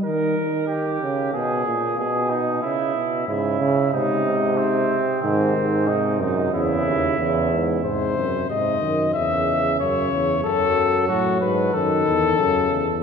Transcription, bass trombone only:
3.28 G#2
3.61 C#3
3.94 C3
5.23 G#2
5.56 G#2
6.21 F#2
6.53 E2
6.86 D#2
7.18 E2
7.84 G#2
8.18 F#2
8.49 G#2
8.82 F#2
9.16 E2
9.80 F#2
10.12 E2
10.45 F#2
11.09 A2
11.42 G#2
11.74 F#2
12.07 E2
12.38 F#2
12.71 E2

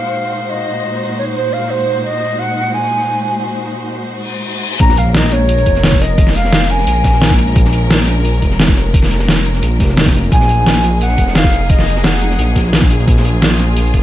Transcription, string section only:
Already playing: A#2 G#3 D#4 F#4 C5
4.80 G#3 A#3 C#4 A#4
10.32 F#3 D#4 G#4
13.08 F4

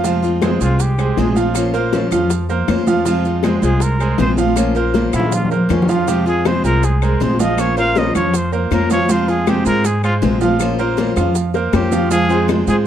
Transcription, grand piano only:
0.05 F3 F4 F5
0.42 G#3 G#4 C5
0.61 G#3 G#4 C5
0.98 G#3 G#4 C5
1.36 F3 F4 F5
1.74 A#3 A#4 C5
2.12 F3 F4 F5
2.49 A#3 A#4 C5
2.87 F3 F4 F5
3.06 F3 F4 F5
3.44 G#3 G#4 C5
3.62 G#3 G#4 C5
4.00 G#3 G#4 C5
4.38 F3 F4 F5
4.76 A#3 A#4 C5
5.13 F3 F4 F5
5.51 A#3 A#4 C5
5.89 F3 F4 F5
6.08 F3 F4 F5
6.45 G#3 G#4 C5
6.64 G#3 G#4 C5
7.02 G#3 G#4 C5
7.40 F3 F4 F5
7.77 A#3 A#4 C5
8.15 F3 F4 F5
8.52 A#3 A#4 C5
8.90 F3 F4 F5
9.09 F3 F4 F5
9.47 G#3 G#4 C5
9.66 G#3 G#4 C5
10.03 G#3 G#4 C5
10.41 F3 F4 F5
10.79 A#3 A#4 C5
11.17 F3 F4 F5
11.54 A#3 A#4 C5
11.92 F3 F4 F5
12.11 F3 F4 F5
12.30 G#3 G#4 C5
12.67 G#3 G#4 C5

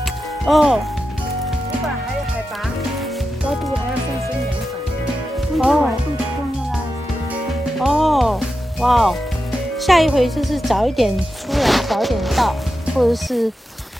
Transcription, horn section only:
Already playing: G#3 D#4 B4
1.19 F#3 C#4 A#4
3.41 E3 B3 G#4
5.62 D#3 B3 F#4
6.74 D#3 A#3 G4

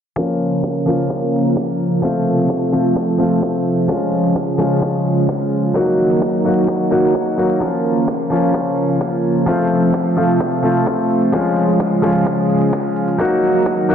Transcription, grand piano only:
0.16 F3 A#3 C#4 F4
0.86 F3 A#3 C#4 F4
2.02 F3 A3 C4 F4
2.72 F3 A3 C4 F4
3.18 F3 A3 C4 F4
3.88 F3 G#3 C#4 F4
4.58 F3 G#3 C#4 F4
5.74 F#3 A#3 D#4 F#4
6.45 F#3 A#3 D#4 F#4
6.91 F#3 A#3 D#4 F#4
7.38 F#3 A#3 D#4 F#4
7.60 F3 A#3 C#4 F4
8.30 F3 A#3 C#4 F4
9.46 F3 A3 C4 F4
10.17 F3 A3 C4 F4
10.63 F3 A3 C4 F4
11.32 F3 G#3 C#4 F4
12.02 F3 G#3 C#4 F4
13.18 F#3 A#3 D#4 F#4
13.89 F#3 A#3 D#4 F#4

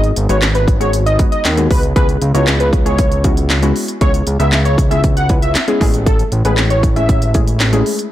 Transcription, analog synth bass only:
Already playing: G#1
0.17 G#1
0.30 G#1
1.45 D#2
1.71 C#2
1.96 C#2
2.22 C#2
2.34 C#2
4.01 C#2
4.27 C#2
4.40 C#2
5.81 A1
6.32 A1
6.45 A1

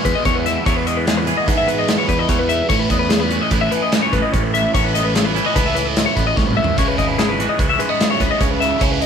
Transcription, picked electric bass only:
0.05 E2
0.26 E2
0.66 E2
1.48 G#2
2.09 E2
2.29 E2
2.70 A1
2.90 E2
3.51 A1
4.13 A1
4.34 A1
4.74 A1
5.56 C#2
6.17 A1
6.37 C2
6.78 C#2
6.98 G#1
7.59 C#2
8.20 C#2
8.41 C#2
8.81 C#2

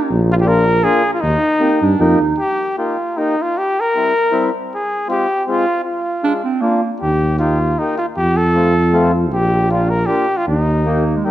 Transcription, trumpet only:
0.32 F4
0.41 G4
0.48 A#4
0.84 G#4
1.14 F4
1.21 D#4
2.38 G4
2.78 F4
3.17 D#4
3.42 F4
3.58 G4
3.80 A#4
4.75 G#4
5.11 G4
5.50 F4
5.84 F4
7.00 G4
7.39 F4
7.79 D#4
7.98 F4
8.17 G4
8.37 A4
9.33 G4
9.72 F4
9.90 A#4
10.06 G4
10.37 F4
10.48 D#4

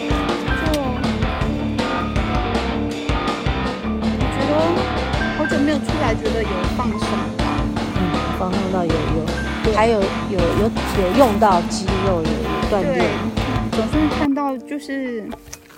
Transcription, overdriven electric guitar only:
0.09 F2 C3 F3
0.29 muted overdriven electric guitar stroke
0.46 C3 G3 C4
0.66 muted overdriven electric guitar stroke
0.84 D2 A2
1.02 D2 A2
1.21 D2 A2 D3
1.40 D2 A2
1.59 D2 A2
1.77 F2 C3 F3
1.98 D2 A2
2.16 D2 A2 D3
2.34 G2 D3 G3
2.53 C3 G3 C4
2.71 D2 A2
2.90 muted overdriven electric guitar stroke
3.10 F2 C3 F3
3.27 muted overdriven electric guitar stroke
3.46 C3 G3 C4
3.65 muted overdriven electric guitar stroke
3.84 D2 A2
4.02 D2 A2
4.20 G#2 D#3 G#3
4.77 D2 A2 D3
4.96 C3 G3 C4
5.15 D2 A2 D3
5.33 D2 A2
5.50 D2 A2
5.69 D2 A2
5.87 D2 A2 D3
6.07 D2 A2
6.25 D2 A2
6.44 D2 A2 D3
6.64 D2 A2
6.83 D2 A2
7.02 D2 A2 D3
7.21 D2 A2
7.39 D2 A2 D3
7.57 D2 A2
7.77 D2 A2
7.94 G2 D3 G3
8.13 D2 A2 D3
8.32 D2 A2
8.50 D2 A2
8.70 D2 A2
8.89 D2 A2 D3
9.08 D2 A2
9.27 D2 A2
9.44 D2 A2 D3
9.64 D2 A2
9.83 D2 A2
10.00 D2 A2 D3
10.20 D2 A2
10.39 D2 A2 D3
10.58 D2 A2
10.76 C3 G3 C4
10.94 G2 D3 G3
11.13 D2 A2 D3
11.32 D2 A2
11.50 D2 A2
11.69 D2 A2
11.86 D2 A2 D3
12.06 D2 A2
12.25 D2 A2
12.44 D2 A2 D3
12.63 D2 A2
12.81 D2 A2
13.00 D2 A2 D3
13.19 D2 A2
13.38 D2 A2 D3
13.55 D2 A2
13.73 D2 A2
13.92 G2 D3 G3
14.10 D2 A2 D3

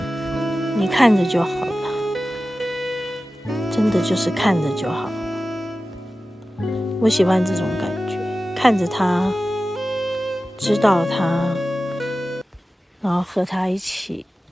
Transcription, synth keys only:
Already playing: C#3 G#3 E4 B4
0.32 C#3 G#3 D#4
0.36 B4
0.41 E4
3.45 A2 A3 C#4
3.49 F#4
3.90 A2 A3 B3
3.95 D#5
4.00 C#4
6.58 G#2 G#3 B3
6.63 F#4
6.68 C4
7.48 G#2 G#3 C4
7.53 E4
7.59 F#4
10.62 C#3 G#3 B3
10.66 E4
11.06 C#3 G#3 B3
11.11 E4

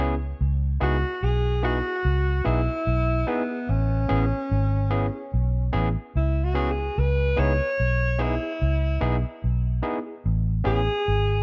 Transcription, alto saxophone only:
0.83 F#4
1.24 G#4
1.65 F#4
2.46 E4
3.28 B3
3.69 C#4
6.17 E4
6.44 F#4
6.71 G#4
6.99 B4
7.39 C#5
8.22 E4
10.67 G#4

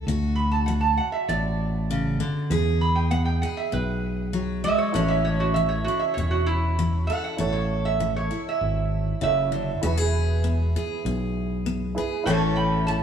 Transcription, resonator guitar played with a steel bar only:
0.35 B5
0.51 A5
0.66 F#5
0.81 A5
0.97 F#5
1.12 E5
1.28 D5
2.81 B5
2.96 G5
3.11 F#5
3.25 G5
3.42 F#5
3.57 E5
3.73 B4
4.64 E5
4.78 C#5
4.94 F#4
5.08 E5
5.25 C#5
5.40 F#4
5.54 E5
5.69 C#5
5.84 F#4
5.99 E5
6.14 C#5
6.31 F#4
6.46 E4
7.07 F#5
7.24 F#5
7.52 C#5
7.85 E5
8.16 C#5
8.49 E5
9.23 E5
12.26 C#5 A5
12.56 G5 B5
12.87 A5

